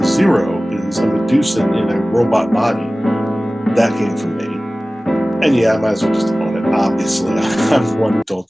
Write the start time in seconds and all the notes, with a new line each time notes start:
0.00 F2 G3 A3 C4 E4
0.95 F2 G3 A3 C4 E4
1.58 F2 G3 A3 C4 E4
2.21 F2 G3 A3 C4 E4
2.52 A2 G#3 B3 C#4 E4
3.04 A2 G#3 B3 C#4 E4
3.66 A2 G#3 B3 C#4 E4
3.79 A2 G#3 B3 C#4 E4
5.06 F2 G3 A3 C4 E4
6.00 F2 G3 A3 C4 E4
6.63 F2 G3 A3 C4 E4
7.26 F2 G3 A3 C4 E4
7.57 A2 G#3 B3 C#4 E4
8.09 A2 G#3 B3 C#4 E4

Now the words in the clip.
Zero is a Medusan in a robot body, that came from me. And yeah, I might as well just own it. Obviously, I'm the one who told